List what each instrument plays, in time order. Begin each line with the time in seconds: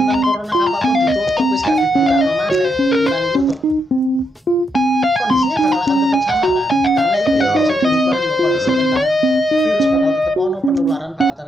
Already playing: lead electric guitar G#5
0.00 tine electric piano C4
0.10 lead electric guitar A#5
0.24 lead electric guitar C6
0.52 tine electric piano F4, lead electric guitar C6
0.67 lead electric guitar A#5
0.81 tine electric piano C4, lead electric guitar G#5
0.95 lead electric guitar F5
1.08 lead electric guitar D#5
1.37 tine electric piano C4, lead electric guitar A#5
1.64 tine electric piano D#4, lead electric guitar G#5
1.78 lead electric guitar F#5
1.95 tine electric piano C#4
2.06 lead electric guitar F5
2.21 lead electric guitar D#5
2.50 tine electric piano F#4, lead electric guitar C#5
2.65 lead electric guitar C5
2.79 tine electric piano C#4
2.92 lead electric guitar A#4
3.06 lead electric guitar C5
3.35 tine electric piano C#4
3.63 tine electric piano D#4
3.91 tine electric piano C4
4.47 tine electric piano F4
4.75 tine electric piano C4, lead electric guitar G#5
5.04 lead electric guitar F5
5.16 lead electric guitar G#5
5.30 tine electric piano C4, lead electric guitar C6
5.43 lead electric guitar A#5
5.57 tine electric piano D#4, lead electric guitar G#5
5.72 lead electric guitar A#5
5.87 tine electric piano C#4
6.14 lead electric guitar G#5
6.29 lead electric guitar F#5
6.43 tine electric piano F#4, lead electric guitar A#5
6.71 tine electric piano C#4, lead electric guitar G#5
6.84 lead electric guitar F#5
6.98 lead electric guitar F5
7.14 lead electric guitar D#5
7.27 tine electric piano C#4, lead electric guitar D#5
7.40 lead electric guitar F#5
7.55 tine electric piano D#4, lead electric guitar D#5
7.70 lead electric guitar C#5
7.82 tine electric piano C4, lead electric guitar D#5
8.13 lead electric guitar C5
8.39 tine electric piano F4
8.67 tine electric piano C4, lead electric guitar C5
8.97 lead electric guitar D#5
9.23 tine electric piano C4
9.51 tine electric piano D#4
9.80 tine electric piano C#4
10.36 tine electric piano F#4
10.64 tine electric piano C#4
11.20 tine electric piano C#4, lead electric guitar F#5